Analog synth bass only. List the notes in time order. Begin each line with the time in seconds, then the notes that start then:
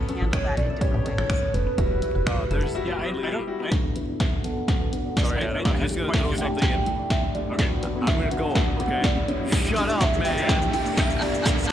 0.22 A1
0.57 B1
0.81 A2
0.94 A2
1.18 A1
1.54 F1
1.78 E1
2.15 F#1
2.27 G1
2.51 F#1